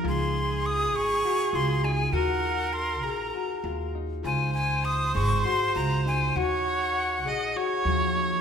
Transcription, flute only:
X:1
M:7/8
L:1/8
Q:1/4=100
K:Ebdor
V:1 name="Flute"
c'2 e' d'2 c' a | g2 c' b3 z | a a e' d' c' b a | g6 z |]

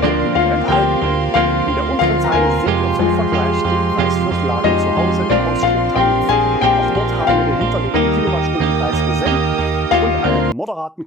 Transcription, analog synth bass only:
X:1
M:4/4
L:1/8
Q:1/4=91
K:Bbmix
V:1 name="Analog synth bass" clef=bass
D,, D,, D,, D,, D,, D,, D,, D,, | F,, F,, F,, F,, F,, F,, F,, F,, | B,,, B,,, B,,, B,,, B,,, B,,, B,,, B,,, | E,, E,, E,, E,, E,, E,, E,, D,, |]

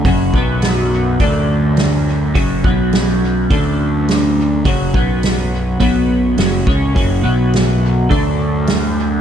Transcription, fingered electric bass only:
X:1
M:4/4
L:1/8
Q:1/4=104
K:none
V:1 name="Fingered electric bass" clef=bass
^F,,, B,,,3 D,,4 | ^F,,, B,,,3 D,,4 | ^F,,, B,,,3 B,,,2 F,,, ^C,, | ^F,,, B,,,3 D,,4 |]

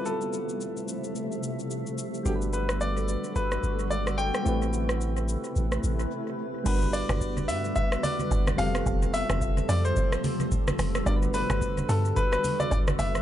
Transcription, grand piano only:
X:1
M:4/4
L:1/16
Q:"Swing 16ths" 1/4=109
K:G
V:1 name="Grand piano"
A12- A2 z2 | G2 B2 d4 B4 d2 g2- | g12 z4 | B2 d4 e2 e2 d4 =f2- |
=f2 e4 d c6- c z2 | d2 B4 A2 B B2 d d2 e2 |]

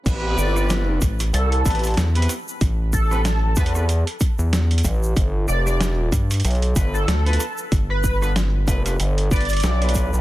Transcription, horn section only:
X:1
M:4/4
L:1/16
Q:"Swing 16ths" 1/4=94
K:Am
V:1 name="Horn section"
[B,CEGB]6 z4 [B,CEGB] z2 [B,CEGB] z2 | z3 [B,CEGB] z2 [B,CEGB] [B,CEGB] z8 | z8 z2 [B,DFAB] z2 [B,DFAB] z2 | z3 [B,DFAB] z2 [B,DFAB] [B,DFAB] z2 [B,DFAB] z2 [B,DFAB]3 |]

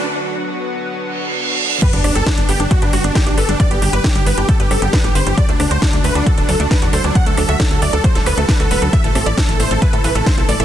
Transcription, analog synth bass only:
X:1
M:4/4
L:1/16
Q:1/4=135
K:G
V:1 name="Analog synth bass" clef=bass
z16 | z G,,, G,,, G,,, z G,,, G,,, G,,, z G,, G,,, G,,, z A,,, G,,, G,,, | z G,,, G,,, G,,, z G,,, G,,, G,,, z G,, G,,, G,,, z A,,, G,,, G,,, | z D,, D,, D,, z D,, D,, D,, z D,,, D,, D,, z E,, D,, D,, |
z D,, D,, D,, z D,, D,, D,, z D,,, D,, D,, z D,, D,,, D,, | z A,,, A,,, A,,, z A,,, A,,, A,,, z A,, A,,, A,,, z B,,, A,,, A,,, |]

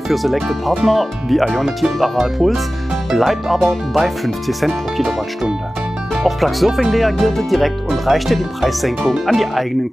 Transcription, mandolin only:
X:1
M:3/4
L:1/16
Q:1/4=168
K:Dm
V:1 name="Mandolin"
z4 [A,Fda] z3 [A,Fda] z3 | z4 [A,Fda] z3 [A,Fda] z3 | z4 [CEcg] z3 [CEcg] z3 | z4 [A,Fda] z3 [A,Fda] z3 |
z4 [A,Fda] z3 [A,Fda] z3 | z4 [A,Fda] z3 [A,Fda] z3 | z4 [CEcg] z3 [CEcg] z3 | z4 [CEcg] z3 [CEcg] z3 |
z4 [A,Fda] z3 [A,Fda] z3 |]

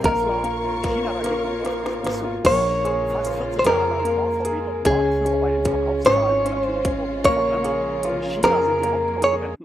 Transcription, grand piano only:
X:1
M:6/8
L:1/16
Q:3/8=50
K:Bbdor
V:1 name="Grand piano"
B, F B, F B, F B, F B, F B, F | B,2 A2 F2 A2 B,2 A2 | D2 D2 D2 D2 D2 D2 | B,2 A2 F2 A2 B,2 A2 |]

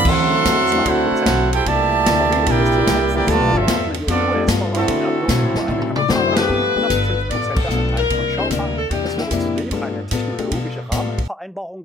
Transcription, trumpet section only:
X:1
M:4/4
L:1/8
Q:"Swing" 1/4=149
K:Dmix
V:1 name="Trumpet section"
[Aefc']4 [EAcf]3 [EAcg] | [Gdea]4 [E_Bdg]3 [EBdg] | [=FBda] [CFAe]2 z [B,FAd]2 z [C^FAe]- | [CFAe]6 z2 |
[K:Gmix] z8 | z8 | z8 |]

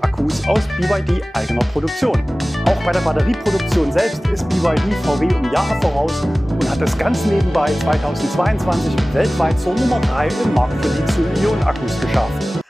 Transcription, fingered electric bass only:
X:1
M:4/4
L:1/16
Q:1/4=114
K:D
V:1 name="Fingered electric bass" clef=bass
G,,,3 D,,4- D,, z2 D,, D,, z G,,, z2 | D,,3 A,,,4- A,,, z2 A,,, A,,, z D,, z2 | E,,3 B,,,4- B,,, z2 D,, B,,, z2 E,,, E,, | A,,,3 E,,4- E,, z2 G,,, E,, z A,,, z2 |
G,,,3 D,,4- D,, z2 D,, D,, z G,,, z2 | D,,3 A,,,4- A,,, z2 A,,, A,,, z D,, z2 |]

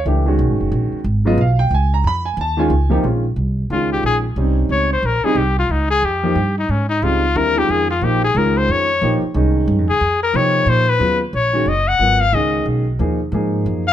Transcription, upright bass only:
X:1
M:3/4
L:1/8
Q:"Swing" 1/4=181
K:C#mix
V:1 name="Upright bass" clef=bass
C,,2 (3B,,, G,,, F,,, A,,, z | G,,,2 B,,,2 C,,2 | =F,,2 _E,,2 C,,2 | [K:Bbdor] B,,,2 C,,2 D,,2 |
B,,,2 C,,2 D,,2 | B,,, z C,,2 D,,2 | F,,2 G,,2 A,,2 | D,,2 E,,2 F,,2 |
B,,,2 D,,2 F,,2 | B,,, z C,,2 (3G,, F,, D,, | F,,2 C,2 B,,2 | [K:G#dor] D,,2 A,,,2 F,,,2 |
G,,,2 C,,2 B,,,2 | D,,2 G,,2 F,,2 |]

